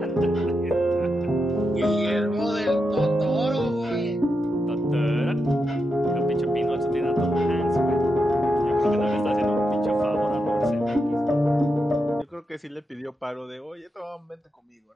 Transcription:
Already playing: C#3 F3 G#3 F4 A#4 C5 C#5
0.16 F2 G#4
0.43 F3
0.71 F4 C5
1.00 F3
1.28 C3
1.55 G#3
1.82 G#2 D#5
2.10 G#3
2.38 D#4
2.67 G#3 C#5
2.97 D#3 C5
3.27 C4
3.58 A#2 A#4
3.91 F3
4.22 D4
4.53 F3
4.84 D3
5.15 A#3
5.46 C#3 F5
5.62 G#4 F5
5.76 F4
5.91 G#4 F5
6.05 F3 F5
6.19 G#4 F5
6.34 F4
6.46 G#4 F5
6.61 F5
6.75 G#4 F5
6.89 F4
7.03 G#4 F5
7.17 F2 F5
7.31 G#4 G#5
7.46 F4
7.60 G#4 G#5
7.75 C3 F5
7.88 G#4 G#5
8.03 F4
8.16 G#4 G#5
8.30 F5
8.43 G#4 G#5
8.58 F4
8.71 G#4 G#5
8.85 G#2 D#5
8.98 C5 G#5
9.13 D#4
9.26 C5 G#5
9.41 G#3 D#5
9.57 C5 G#5
9.71 D#4
9.85 C5 G#5
10.00 D#5
10.14 C5 G#5
10.30 D#4
10.46 C5 G#5
10.62 A#2 D5
10.80 A#4 F5
10.95 D4
11.12 A#4 F5
11.28 D3 D5
11.45 A#4 F5
11.60 D4
11.76 A#4 F5
11.91 D5
12.08 A#4 F5

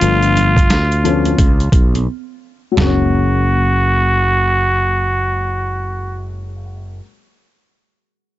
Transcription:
Already playing: F4
0.01 G1 F3 A3 B3 D4, closed hi-hat, maracas
0.22 closed hi-hat, maracas
0.36 closed hi-hat, low conga, maracas
0.57 kick, closed hi-hat, maracas
0.70 D2, snare, closed hi-hat, maracas
0.92 closed hi-hat, maracas
1.04 F3 A3 B3 C#4, closed hi-hat, low conga, maracas
1.25 closed hi-hat, high conga, maracas
1.39 C#2, kick, closed hi-hat, maracas
1.60 closed hi-hat, maracas
1.72 B1, kick, closed hi-hat, maracas
1.95 closed hi-hat, high conga, maracas
2.72 F#3
2.76 F#1 G#3 A#3 F#4, snare, floor tom, high conga
2.83 C#4

